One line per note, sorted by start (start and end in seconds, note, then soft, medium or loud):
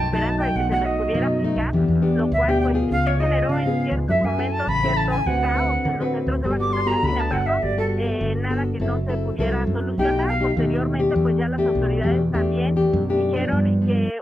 0.00 0.47 B1 loud
0.00 0.53 F#2 medium
0.00 0.11 A5 loud
0.13 0.66 F#3 medium
0.13 0.67 A3 medium
0.13 0.67 D#4 medium
0.13 0.38 A5 medium
0.39 0.58 G5 medium
0.55 1.05 B1 medium
0.55 1.12 B2 medium
0.55 0.71 F#5 loud
0.71 1.10 F#3 medium
0.71 1.11 A3 medium
0.71 1.11 D#4 medium
0.71 0.86 F#5 medium
0.85 1.44 D#5 medium
1.14 1.71 F#2 medium
1.14 1.52 B2 loud
1.14 1.39 F#3 medium
1.14 1.40 A3 medium
1.14 1.40 D#4 medium
1.44 1.61 F#3 medium
1.44 1.61 A3 medium
1.44 1.61 D#4 medium
1.56 1.70 B1 medium
1.73 1.86 E2 loud
1.73 2.30 E3 medium
1.73 1.98 B3 medium
1.73 1.98 D4 medium
1.73 1.99 G4 medium
1.88 2.26 E2 medium
2.02 2.30 B3 medium
2.02 2.30 D4 medium
2.02 2.30 G4 medium
2.32 2.82 D2 loud
2.32 2.88 B2 medium
2.32 2.50 E5 medium
2.48 2.72 B3 medium
2.48 2.72 D4 medium
2.48 2.73 G4 medium
2.48 2.60 G5 medium
2.61 2.67 G5 medium
2.74 3.15 B3 medium
2.74 3.15 F4 medium
2.74 3.15 G#4 medium
2.91 3.41 C#2 medium
2.91 3.47 C#3 medium
2.91 3.08 F5 loud
3.07 3.21 C#5 medium
3.20 3.60 B3 medium
3.20 3.60 F4 medium
3.20 3.60 G#4 medium
3.20 3.50 D#5 medium
3.49 4.06 G#2 medium
3.49 3.87 C#3 loud
3.49 3.91 F5 medium
3.66 4.05 B3 medium
3.66 4.05 F4 medium
3.66 4.05 G#4 medium
3.91 4.05 C#2 loud
4.08 4.21 F#2 medium
4.08 4.65 F#3 medium
4.08 4.26 C#4 medium
4.08 4.27 E4 medium
4.08 4.27 A4 medium
4.08 4.26 E5 medium
4.24 4.61 F#2 medium
4.24 4.53 G#5 medium
4.38 4.66 C#4 medium
4.38 4.66 E4 medium
4.38 4.66 A4 medium
4.52 4.70 A5 loud
4.67 5.17 A1 loud
4.67 5.24 C#3 medium
4.67 4.98 B5 loud
4.84 5.23 C#4 medium
4.84 5.23 E4 medium
4.84 5.23 A4 medium
4.97 5.09 A5 loud
5.10 5.28 G#5 loud
5.26 5.76 D2 medium
5.26 5.83 D3 medium
5.26 5.51 C4 medium
5.26 5.52 F#4 medium
5.26 5.52 B4 medium
5.26 6.15 F#5 loud
5.55 5.95 C4 medium
5.55 5.95 F#4 medium
5.55 5.95 B4 medium
5.85 6.41 A2 medium
5.85 6.23 D3 loud
6.00 6.40 C4 medium
6.00 6.40 F#4 medium
6.00 6.40 B4 medium
6.27 6.40 D2 medium
6.44 6.94 G1 medium
6.44 7.00 G3 medium
6.44 6.53 B3 soft
6.44 6.53 F#4 soft
6.44 6.54 A4 medium
6.59 6.84 B3 medium
6.59 6.84 F#4 medium
6.59 6.84 A4 medium
6.59 6.74 D6 medium
6.73 6.89 C6 loud
6.86 7.27 B3 medium
6.86 7.27 F#4 medium
6.86 7.27 A4 medium
6.86 7.05 A#5 medium
7.03 7.28 D2 medium
7.03 7.59 D3 medium
7.03 7.21 B5 loud
7.19 7.34 A5 medium
7.31 7.57 G1 medium
7.31 7.72 B3 medium
7.31 7.72 F#4 soft
7.31 7.72 A4 medium
7.31 7.48 F#5 medium
7.46 7.64 E5 medium
7.62 8.12 G1 medium
7.62 8.18 G3 medium
7.62 7.77 D5 medium
7.77 8.02 B3 medium
7.77 8.02 F#4 medium
7.77 8.02 A4 medium
7.77 7.87 A4 medium
8.04 8.45 B3 medium
8.04 8.45 F#4 medium
8.04 8.45 A4 medium
8.21 8.71 G1 loud
8.21 8.77 D3 medium
8.50 8.69 B3 medium
8.50 8.70 F#4 medium
8.50 8.70 A4 medium
8.80 9.30 F#1 loud
8.80 9.36 F#3 medium
8.80 8.98 C4 medium
8.80 8.98 E4 medium
8.80 8.98 A4 medium
9.08 9.34 C4 medium
9.08 9.34 E4 medium
9.08 9.34 A4 medium
9.39 9.64 C2 medium
9.39 9.95 F#3 medium
9.39 9.94 C4 medium
9.39 9.94 E4 medium
9.39 9.94 A4 medium
9.67 9.93 F#2 medium
9.98 10.48 B1 medium
9.98 10.54 B2 medium
9.98 10.26 A3 medium
9.98 10.26 D#4 medium
9.98 10.26 G4 medium
9.98 10.26 G5 medium
10.27 10.55 F5 loud
10.40 10.51 A3 medium
10.40 10.51 D#4 medium
10.40 10.52 G4 medium
10.57 11.07 D#2 loud
10.57 11.13 B2 medium
10.57 10.97 A3 medium
10.57 10.97 D#4 medium
10.57 10.97 G4 medium
10.99 11.40 A3 medium
10.99 11.40 D4 medium
10.99 11.40 G4 medium
11.15 11.66 E2 loud
11.15 11.72 E3 medium
11.58 11.99 A3 medium
11.58 11.99 D4 medium
11.58 11.99 G4 medium
11.75 12.00 B1 medium
11.75 12.31 B2 medium
12.03 12.29 E2 medium
12.03 12.21 A3 soft
12.03 12.21 D4 medium
12.03 12.21 G4 medium
12.34 12.85 E2 medium
12.34 12.90 E3 medium
12.34 12.73 A3 medium
12.34 12.74 D4 medium
12.34 12.74 G4 medium
12.76 13.02 A3 medium
12.76 13.02 D4 medium
12.76 13.03 G4 medium
12.93 13.44 F#2 loud
12.93 13.49 B2 medium
13.09 13.34 A3 medium
13.09 13.34 D4 medium
13.09 13.34 G4 medium
13.36 13.80 F3 medium
13.36 13.80 B3 medium
13.36 13.81 D4 medium
13.52 14.03 G2 medium
13.52 14.09 G2 medium
13.81 14.10 F3 soft
13.81 14.10 B3 medium
13.81 14.10 D4 medium